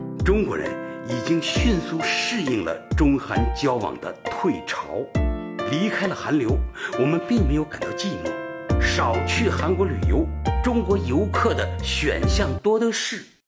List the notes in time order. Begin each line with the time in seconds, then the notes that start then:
Already playing: C3 E3 G3 D4 A#4
0.20 kick, closed hi-hat
0.64 E4 C5, cross-stick, closed hi-hat
1.10 E4 C5, cross-stick, closed hi-hat
1.48 E5
1.55 F3 A#3 D4 F4 D5, kick, closed hi-hat, crash
2.00 A4 F5, closed hi-hat
2.46 cross-stick, closed hi-hat
2.91 kick, closed hi-hat
3.35 A#4 G5, kick, closed hi-hat
3.81 closed hi-hat
4.25 A#4 F5, cross-stick, closed hi-hat
4.70 cross-stick, closed hi-hat
5.15 F3 A3 D4 A4 E5, kick, closed hi-hat
5.59 F4 D5, closed hi-hat
6.04 cross-stick, closed hi-hat
6.49 kick, closed hi-hat
6.92 F4 D5, closed hi-hat
7.37 kick, closed hi-hat
7.81 F4 C5, cross-stick, closed hi-hat
8.25 E4 C5, cross-stick, closed hi-hat
8.69 F2 F3 A#3 D4 F4 D5, kick, closed hi-hat
9.13 A4 F5, closed hi-hat
9.36 F2
9.58 cross-stick, closed hi-hat
10.02 D2, kick, closed hi-hat
10.45 A#4 G5, kick, closed hi-hat
10.90 F2, closed hi-hat
11.34 A#4 F5, cross-stick, closed hi-hat
11.79 C2, cross-stick, closed hi-hat
12.22 F2 G4 D5, kick, closed hi-hat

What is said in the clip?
中国人已经迅速适应了中韩交往的退潮，离开了韩流。我们并没有感到寂寞，少去韩国旅游，中国游客的选项多的是。